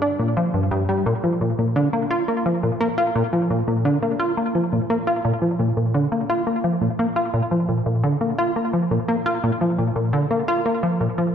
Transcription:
analog synth bass
0.02 D4
0.19 A#2
0.37 F3
0.54 G2
0.71 G2
0.89 G3
1.06 A#2
1.24 F3
1.41 A#2
1.58 A#2
1.76 D3
1.93 A#3
2.11 F4
2.28 A#3
2.46 F3
2.63 A#2
2.80 A#3
2.98 F4
3.15 A#2
3.33 F3
3.50 A#2
3.68 A#2
3.85 D3
4.02 A#3
4.20 F4
4.37 A#3
4.55 F3
4.72 A#2
4.90 A#3
5.07 F4
5.25 A#2
5.42 F3
5.59 A#2
5.77 A#2
5.94 D3
6.12 A#3
6.30 F4
6.47 A#3
6.64 F3
6.81 A#2
6.99 A#3
7.16 F4
7.34 A#2
7.51 F3
7.69 A#2
7.86 A#2
8.04 D3
8.21 A#3
8.38 F4
8.56 A#3
8.73 F3
8.91 A#2
9.08 A#3
9.26 F4
9.43 A#2
9.61 F3
9.78 A#2
9.96 A#2
10.13 D3
10.31 A#3
10.48 F4
10.66 A#3
10.83 F3
11.01 A#2
11.18 F3

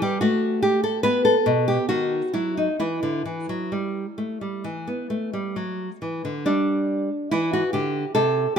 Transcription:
nylon-string guitar
0.02 G3 G4
0.21 A3 F#4
0.62 G4
0.84 A4
1.03 B3 B4
1.25 A4
1.46 B2
1.68 G4
1.89 D#3 F#4
2.33 F#3 E4
2.57 D#4
2.80 E3 E4
3.03 D3
3.25 E3
3.49 F#3
3.72 G3
4.18 A3
4.41 G3
4.64 E3
4.87 B3
5.10 A3
5.33 G3
5.56 F#3
6.02 E3
6.25 D3
6.46 G3 D4
7.31 E3 E4
7.53 F#4
7.73 D3 G4
8.15 C3 A4

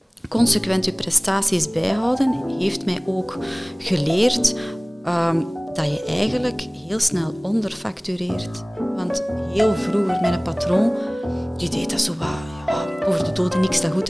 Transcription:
grand piano
0.36 A2 E3
0.43 C#4 G4
1.64 A4
1.78 C#5
1.89 E5
2.03 F#5
2.15 G5
2.27 A5
2.33 C#3
2.37 G3 B3
2.44 E4
2.89 F#4
3.05 G4
3.21 B4
3.35 F#2 E3 A#3
3.40 G4
3.86 A#4
3.98 C#5
4.10 E5
4.23 F#5
4.32 B2 F#3 A3
4.37 D4
5.30 F#3 C#4
5.55 F#5
5.67 D5
5.79 C#5
5.90 B4
6.03 A4
6.15 F#4
6.25 E2 D3 G#3
6.29 F#4
7.11 D3 F#3 E4
8.29 A1
8.77 G3 A3 B3 C#4 A4
9.10 C#5
9.29 E1
9.60 E5
9.76 G3 A3 B3 C#4
10.09 F#5
10.24 E1 E5
10.57 D5
10.73 G3 A3 B3 C#4 C#5
11.07 B4
11.23 E1
11.72 G3 A3 B3 C#4
12.21 D2
12.68 E3 F#3 C4 D4 E5
13.02 D5
13.20 A1
13.51 C5
13.69 E3 F#3 C4 D4
14.02 A4

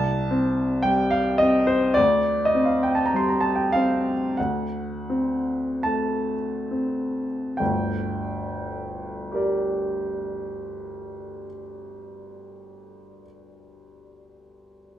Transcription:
grand piano
Already playing: C2 A5
0.31 C4
0.83 G3 G5
1.11 F5
1.38 C4 D#5
1.67 C5
1.94 D2 D5
2.45 D#5
2.54 C4
2.65 F5
2.83 G5
2.95 A5
3.06 A#5
3.13 G3 C6
3.29 A#5
3.41 A5
3.55 G5
3.72 C4 F5
4.37 D2 F#5
5.10 C4
5.83 A3 A5
6.71 C4
7.57 G1 D2 G5
9.32 G4 A#4
9.36 D5

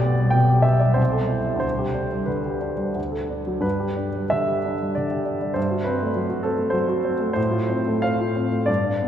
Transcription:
grand piano
Already playing: B1 G4 D5
0.05 B3
0.20 G3
0.30 B2 G5
0.50 G4
0.62 B3 E5
0.79 G3 D5
0.94 C2 C5
1.12 A4
1.28 E4
1.45 G3
1.56 D2
1.60 C5
1.79 G4
1.94 D4
2.12 G3
2.26 D3 B4
2.45 G4
2.61 D4
2.77 G3
2.95 D2
3.12 A4
3.30 D4
3.47 F#3
3.60 G2 B4
3.80 G4
3.96 D4
4.16 G3
4.30 D3 E5
4.48 G4
4.65 D4
4.82 G3
4.95 D3 D5
5.11 G4
5.25 D4
5.42 G3
5.54 G2 C5
5.71 F#4
5.84 C4 B4
6.03 A3
6.15 F#3
6.29 F#4
6.43 C4 A4
6.59 A3
6.70 F#3 C5
6.88 F#4
7.05 C4
7.20 A3
7.33 A2 C5
7.51 F4
7.70 C4
7.88 A3
8.02 C4 F5
8.20 F4
8.36 C4
8.52 A3
8.66 G2 D5
8.84 D4
9.01 B3

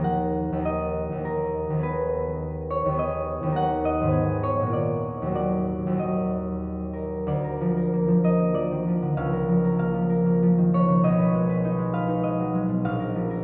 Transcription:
harp
Already playing: D#2 D#3 A#3
0.01 A#4 F#5
0.52 D#2 D#3
0.59 A#3 A#4
0.65 D#5
1.12 D#2 D#3
1.18 A#3
1.25 A#4
1.70 D#2 D#3
1.77 B3 G#4
1.83 B4
2.70 C#5
2.86 D#2 D#3
2.92 B3 G#4
2.99 D#5
3.43 D#2 D#3
3.49 A#3 A#4
3.56 F#5
3.85 D#5
4.02 G#2 D#3
4.08 B3 G#4
4.43 C#5
4.60 A#2 G#3
4.66 A#3 F4
4.73 D5
5.22 D#2 F#3
5.28 A#3 F#4
5.35 D5
5.87 D#2 F#3
5.93 A#3 F#4
5.99 D#5
6.93 A#4
7.27 D2 D5
7.44 A#4
7.61 F3
7.77 A#4
7.93 A#3
8.08 F3
8.24 A#4 D#5
8.40 A#3
8.54 F3 D5
8.71 D#3
8.87 F3
9.02 D3
9.17 C#2 F5
9.33 A#4
9.49 F3
9.65 A#4
9.78 A#3 F5
9.94 F3
10.10 A#4
10.26 A#3
10.42 F3
10.58 D#3
10.73 F3 C#5
10.88 C#3
11.03 B1 D#5
11.19 B4
11.35 G#3
11.49 B4
11.65 D#4
11.78 G#3
11.94 B4 F5
12.08 D#4
12.23 G#3 D#5
12.39 F#3
12.55 G#3
12.68 B2
12.85 A#1 F5
13.00 A#4
13.15 F3
13.30 A#4

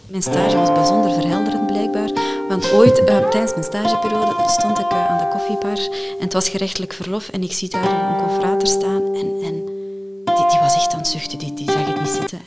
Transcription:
guzheng
0.26 C3
0.31 D3
0.36 F3 G3
0.43 A#3
0.50 C4 D4
0.57 F4
1.32 G4
2.17 A#4
2.64 C5
3.10 G4
3.33 A#4
3.85 F4
3.94 F4
4.05 F4
4.14 F4
4.22 F4
4.30 F4
4.39 F4
4.48 F4
4.58 F4
4.69 F4
4.76 F4
4.91 G4
7.74 A#4
7.83 G3 G4
10.27 F4
10.94 E4
11.17 D4
11.68 G4
11.78 G4
11.87 G4
11.96 G4
12.04 G4
12.14 G4
12.22 G4

